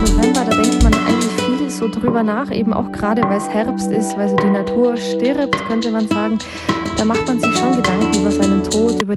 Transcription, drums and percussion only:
0.06 shaker
0.23 closed hi-hat, shaker
0.35 closed hi-hat, shaker
0.52 shaker
0.64 closed hi-hat, shaker
0.72 closed hi-hat
0.81 closed hi-hat, shaker
0.93 cross-stick, closed hi-hat, shaker
1.10 shaker
1.21 closed hi-hat, shaker
1.38 closed hi-hat, shaker
1.50 shaker
1.78 shaker
1.96 shaker
2.08 cross-stick, shaker
2.24 shaker
2.36 shaker
2.53 shaker
2.65 shaker
2.82 shaker
2.94 shaker
3.11 shaker
3.23 cross-stick, shaker
3.40 shaker
3.51 shaker
3.69 shaker
3.81 shaker
4.09 shaker
4.26 shaker
4.38 cross-stick, shaker
4.55 shaker
4.67 shaker
4.84 shaker
4.96 shaker
5.13 shaker
5.24 shaker
5.41 shaker
5.53 cross-stick, shaker
5.70 shaker
5.82 shaker
5.99 shaker
6.11 shaker
6.40 shaker
6.57 shaker
6.69 cross-stick, shaker
6.86 shaker
6.97 shaker
7.14 shaker
7.26 shaker
7.43 shaker
7.55 shaker
7.73 shaker
7.84 cross-stick, shaker
8.01 shaker
8.13 shaker
8.30 shaker
8.42 shaker
8.71 shaker
8.88 shaker

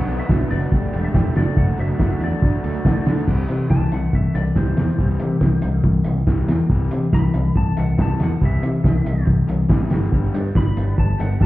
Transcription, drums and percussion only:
0.08 open hi-hat
0.29 kick, snare
0.51 open hi-hat
0.72 kick
0.93 open hi-hat
1.14 kick, snare
1.36 snare, open hi-hat
1.57 kick
1.78 open hi-hat
2.00 kick, snare
2.21 open hi-hat
2.42 kick
2.64 open hi-hat
2.85 kick, snare
3.06 snare, open hi-hat
3.18 snare
3.28 kick, crash
3.49 closed hi-hat
3.70 kick, snare
3.92 closed hi-hat
4.13 kick
4.35 closed hi-hat
4.56 kick, snare
4.77 snare, closed hi-hat
4.88 snare
4.99 kick
5.20 closed hi-hat
5.41 kick, snare
5.62 closed hi-hat
5.84 kick
6.04 closed hi-hat
6.27 kick, snare
6.48 snare, closed hi-hat
6.70 kick
6.91 closed hi-hat
7.13 kick, snare
7.34 closed hi-hat
7.56 kick
7.77 closed hi-hat
7.99 kick, snare
8.20 snare, closed hi-hat
8.42 kick
8.63 closed hi-hat
8.84 kick, snare
9.06 closed hi-hat
9.27 kick
9.49 closed hi-hat
9.70 kick, snare
9.90 snare, closed hi-hat
10.03 snare
10.12 kick
10.35 closed hi-hat
10.55 kick, snare
10.77 closed hi-hat
10.98 kick
11.20 closed hi-hat
11.41 kick, snare

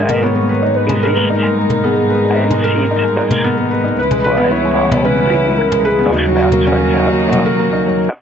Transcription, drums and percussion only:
0.09 mid tom
0.89 mid tom
1.70 mid tom
2.50 mid tom
3.31 mid tom
4.11 mid tom
4.92 mid tom
5.72 mid tom
6.52 mid tom
7.32 mid tom

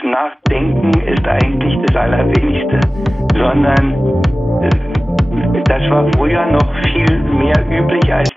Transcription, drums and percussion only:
0.46 kick
0.70 tambourine
0.93 kick
1.17 kick
1.41 kick
1.64 tambourine
1.77 tambourine
1.88 kick
2.12 tambourine
2.24 tambourine
2.35 kick
2.59 tambourine
2.72 tambourine
2.82 kick
3.06 kick
3.30 kick
3.53 tambourine
3.67 tambourine
3.77 kick
4.00 tambourine
4.13 tambourine
4.24 kick
4.48 tambourine
4.61 tambourine
4.71 kick
4.95 kick
5.19 kick
5.41 tambourine
5.55 tambourine
5.66 kick
5.90 tambourine
6.01 tambourine
6.13 kick
6.26 tambourine
6.37 tambourine
6.49 tambourine
6.60 kick
6.73 tambourine
6.84 kick
7.07 kick
7.30 tambourine
7.43 tambourine
7.55 kick
7.78 tambourine
7.90 tambourine
8.02 kick
8.26 open hi-hat

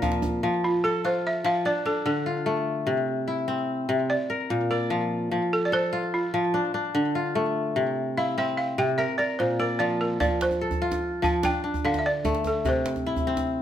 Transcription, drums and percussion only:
0.02 djembe bass
0.12 djembe slap
0.22 djembe slap, djembe tone
10.21 djembe bass
10.41 djembe slap
10.51 djembe tone
10.71 djembe bass
10.92 djembe slap, djembe tone
11.23 djembe bass
11.43 djembe slap, djembe tone
11.74 djembe bass
11.94 djembe slap, djembe tone
12.25 djembe bass
12.35 djembe slap
12.45 djembe tone
12.65 djembe bass
12.86 djembe slap
12.96 djembe tone
13.16 djembe bass
13.37 djembe slap, djembe tone
13.47 djembe slap

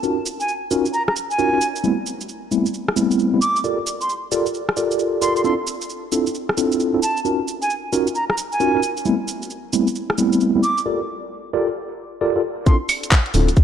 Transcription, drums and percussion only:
0.03 cabasa
0.26 cabasa
0.40 cabasa
0.48 cabasa
0.71 cabasa
0.85 cabasa
0.94 cabasa
1.08 cross-stick
1.16 cabasa
1.31 cabasa
1.39 cabasa
1.61 cabasa
1.76 cabasa
1.84 cabasa
2.06 cabasa
2.21 cabasa
2.29 cabasa
2.51 cabasa
2.66 cabasa
2.74 cabasa
2.88 cross-stick
2.97 cabasa
3.11 cabasa
3.19 cabasa
3.42 cabasa
3.56 cabasa
3.64 cabasa
3.87 cabasa
4.01 cabasa
4.09 cabasa
4.32 cabasa
4.46 cabasa
4.54 cabasa
4.69 cross-stick
4.77 cabasa
4.91 cabasa
4.99 cabasa
5.22 cabasa
5.36 cabasa
5.44 cabasa
5.67 cabasa
5.82 cabasa
5.90 cabasa
6.12 cabasa
6.27 cabasa
6.35 cabasa
6.49 cross-stick
6.57 cabasa
6.72 cabasa
6.80 cabasa
7.03 cabasa
7.17 cabasa
7.25 cabasa
7.48 cabasa
7.62 cabasa
7.70 cabasa
7.93 cabasa
8.07 cabasa
8.15 cabasa
8.30 cross-stick
8.38 cabasa
8.52 cabasa
8.60 cabasa
8.83 cabasa
8.97 cabasa
9.05 cabasa
9.28 cabasa
9.42 cabasa
9.50 cabasa
9.73 cabasa
9.87 cabasa
9.95 cabasa
10.10 cross-stick
10.18 cabasa
10.33 cabasa
10.41 cabasa
10.63 cabasa
10.78 cabasa
12.66 kick, cabasa
12.89 open hi-hat, cabasa, claves
13.03 closed hi-hat, cabasa
13.11 kick, clap, cabasa
13.26 closed hi-hat
13.34 open hi-hat, cabasa
13.48 closed hi-hat, cabasa
13.56 kick, cabasa

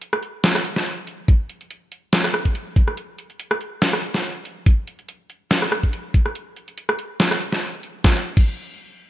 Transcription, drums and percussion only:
0.02 closed hi-hat
0.13 cross-stick
0.23 closed hi-hat
0.44 snare, closed hi-hat
0.55 cross-stick
0.65 closed hi-hat
0.76 snare, closed hi-hat
0.86 closed hi-hat
1.07 open hi-hat
1.28 kick, closed hi-hat
1.49 closed hi-hat
1.61 closed hi-hat
1.71 closed hi-hat
1.92 closed hi-hat
2.13 snare, closed hi-hat
2.24 cross-stick
2.34 cross-stick, closed hi-hat
2.45 kick, closed hi-hat
2.55 closed hi-hat
2.76 kick, open hi-hat
2.88 cross-stick
2.97 closed hi-hat
3.18 closed hi-hat
3.30 closed hi-hat
3.40 closed hi-hat
3.51 cross-stick
3.61 closed hi-hat
3.82 snare, closed hi-hat
3.93 cross-stick
4.03 closed hi-hat
4.14 snare, closed hi-hat
4.24 closed hi-hat
4.45 open hi-hat
4.66 kick, closed hi-hat
4.87 closed hi-hat
4.99 closed hi-hat
5.09 closed hi-hat
5.30 closed hi-hat
5.51 snare, closed hi-hat
5.62 cross-stick
5.72 cross-stick, closed hi-hat
5.83 kick, closed hi-hat
5.93 closed hi-hat
6.14 kick, open hi-hat
6.26 cross-stick
6.35 closed hi-hat
6.56 closed hi-hat
6.68 closed hi-hat
6.78 closed hi-hat
6.89 cross-stick
6.99 closed hi-hat
7.20 snare, closed hi-hat
7.31 cross-stick
7.41 closed hi-hat
7.52 snare, closed hi-hat
7.62 closed hi-hat
7.83 open hi-hat
8.04 kick, snare
8.37 kick, crash

